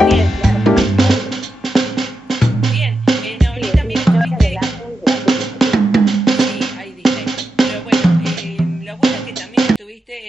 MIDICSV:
0, 0, Header, 1, 5, 480
1, 0, Start_track
1, 0, Key_signature, -1, "major"
1, 0, Tempo, 330396
1, 163, Time_signature, 3, 2, 24, 8
1, 14175, End_track
2, 0, Start_track
2, 0, Title_t, "Grand piano"
2, 0, Program_c, 0, 0
2, 0, Note_on_c, 0, 57, 83
2, 0, Note_on_c, 0, 60, 74
2, 0, Note_on_c, 0, 63, 70
2, 3, Note_on_c, 0, 79, 108
2, 4, Note_on_c, 0, 67, 85
2, 103, Note_off_c, 0, 79, 0
2, 146, Note_off_c, 0, 57, 0
2, 148, Note_off_c, 0, 60, 0
2, 149, Note_off_c, 0, 63, 0
2, 153, Note_off_c, 0, 67, 0
2, 956, Note_on_c, 0, 58, 72
2, 959, Note_on_c, 0, 62, 65
2, 963, Note_on_c, 0, 64, 66
2, 964, Note_on_c, 0, 67, 78
2, 1109, Note_off_c, 0, 58, 0
2, 1110, Note_off_c, 0, 62, 0
2, 1112, Note_off_c, 0, 64, 0
2, 1113, Note_off_c, 0, 67, 0
2, 14175, End_track
3, 0, Start_track
3, 0, Title_t, "Upright bass"
3, 0, Program_c, 1, 32
3, 157, Note_on_c, 1, 41, 90
3, 445, Note_off_c, 1, 41, 0
3, 636, Note_on_c, 1, 45, 96
3, 1100, Note_off_c, 1, 45, 0
3, 1109, Note_on_c, 1, 43, 91
3, 1582, Note_off_c, 1, 43, 0
3, 14175, End_track
4, 0, Start_track
4, 0, Title_t, "Muted upright bass strokes"
4, 470, Note_on_c, 9, 29, 42
4, 615, Note_off_c, 9, 29, 0
4, 14175, End_track
5, 0, Start_track
5, 0, Title_t, "Drums"
5, 155, Note_on_c, 9, 51, 73
5, 158, Note_on_c, 9, 36, 26
5, 300, Note_off_c, 9, 51, 0
5, 303, Note_off_c, 9, 36, 0
5, 629, Note_on_c, 9, 44, 56
5, 634, Note_on_c, 9, 48, 50
5, 774, Note_off_c, 9, 44, 0
5, 780, Note_off_c, 9, 48, 0
5, 958, Note_on_c, 9, 48, 72
5, 1103, Note_off_c, 9, 48, 0
5, 1110, Note_on_c, 9, 38, 77
5, 1256, Note_off_c, 9, 38, 0
5, 1431, Note_on_c, 9, 38, 103
5, 1576, Note_off_c, 9, 38, 0
5, 1589, Note_on_c, 9, 38, 98
5, 1735, Note_off_c, 9, 38, 0
5, 1901, Note_on_c, 9, 38, 34
5, 2046, Note_off_c, 9, 38, 0
5, 2069, Note_on_c, 9, 44, 52
5, 2215, Note_off_c, 9, 44, 0
5, 2380, Note_on_c, 9, 38, 33
5, 2526, Note_off_c, 9, 38, 0
5, 2547, Note_on_c, 9, 38, 99
5, 2693, Note_off_c, 9, 38, 0
5, 2862, Note_on_c, 9, 38, 49
5, 3007, Note_off_c, 9, 38, 0
5, 3336, Note_on_c, 9, 38, 43
5, 3482, Note_off_c, 9, 38, 0
5, 3502, Note_on_c, 9, 44, 52
5, 3508, Note_on_c, 9, 43, 91
5, 3647, Note_off_c, 9, 44, 0
5, 3653, Note_off_c, 9, 43, 0
5, 3817, Note_on_c, 9, 38, 38
5, 3962, Note_off_c, 9, 38, 0
5, 4468, Note_on_c, 9, 38, 100
5, 4614, Note_off_c, 9, 38, 0
5, 4942, Note_on_c, 9, 44, 53
5, 4950, Note_on_c, 9, 36, 73
5, 5088, Note_off_c, 9, 44, 0
5, 5096, Note_off_c, 9, 36, 0
5, 5257, Note_on_c, 9, 38, 34
5, 5402, Note_off_c, 9, 38, 0
5, 5432, Note_on_c, 9, 36, 78
5, 5577, Note_off_c, 9, 36, 0
5, 5737, Note_on_c, 9, 38, 51
5, 5882, Note_off_c, 9, 38, 0
5, 5912, Note_on_c, 9, 47, 100
5, 6057, Note_off_c, 9, 47, 0
5, 6390, Note_on_c, 9, 44, 52
5, 6396, Note_on_c, 9, 36, 75
5, 6535, Note_off_c, 9, 44, 0
5, 6541, Note_off_c, 9, 36, 0
5, 6704, Note_on_c, 9, 38, 45
5, 6850, Note_off_c, 9, 38, 0
5, 7361, Note_on_c, 9, 38, 97
5, 7506, Note_off_c, 9, 38, 0
5, 7670, Note_on_c, 9, 38, 98
5, 7815, Note_off_c, 9, 38, 0
5, 7840, Note_on_c, 9, 44, 56
5, 7845, Note_on_c, 9, 38, 37
5, 7985, Note_off_c, 9, 44, 0
5, 7991, Note_off_c, 9, 38, 0
5, 8151, Note_on_c, 9, 38, 94
5, 8296, Note_off_c, 9, 38, 0
5, 8330, Note_on_c, 9, 48, 103
5, 8475, Note_off_c, 9, 48, 0
5, 8634, Note_on_c, 9, 48, 102
5, 8780, Note_off_c, 9, 48, 0
5, 8807, Note_on_c, 9, 38, 39
5, 8952, Note_off_c, 9, 38, 0
5, 9108, Note_on_c, 9, 38, 93
5, 9254, Note_off_c, 9, 38, 0
5, 9277, Note_on_c, 9, 44, 54
5, 9283, Note_on_c, 9, 38, 89
5, 9423, Note_off_c, 9, 44, 0
5, 9428, Note_off_c, 9, 38, 0
5, 9593, Note_on_c, 9, 38, 46
5, 9738, Note_off_c, 9, 38, 0
5, 10243, Note_on_c, 9, 38, 98
5, 10389, Note_off_c, 9, 38, 0
5, 10552, Note_on_c, 9, 38, 39
5, 10697, Note_off_c, 9, 38, 0
5, 10714, Note_on_c, 9, 44, 56
5, 10859, Note_off_c, 9, 44, 0
5, 11025, Note_on_c, 9, 38, 96
5, 11171, Note_off_c, 9, 38, 0
5, 11511, Note_on_c, 9, 38, 97
5, 11656, Note_off_c, 9, 38, 0
5, 11679, Note_on_c, 9, 47, 101
5, 11825, Note_off_c, 9, 47, 0
5, 11984, Note_on_c, 9, 38, 37
5, 12130, Note_off_c, 9, 38, 0
5, 12155, Note_on_c, 9, 44, 54
5, 12301, Note_off_c, 9, 44, 0
5, 12473, Note_on_c, 9, 47, 45
5, 12618, Note_off_c, 9, 47, 0
5, 13121, Note_on_c, 9, 38, 101
5, 13266, Note_off_c, 9, 38, 0
5, 13593, Note_on_c, 9, 44, 55
5, 13738, Note_off_c, 9, 44, 0
5, 13909, Note_on_c, 9, 38, 101
5, 14054, Note_off_c, 9, 38, 0
5, 14080, Note_on_c, 9, 48, 105
5, 14175, Note_off_c, 9, 48, 0
5, 14175, End_track
0, 0, End_of_file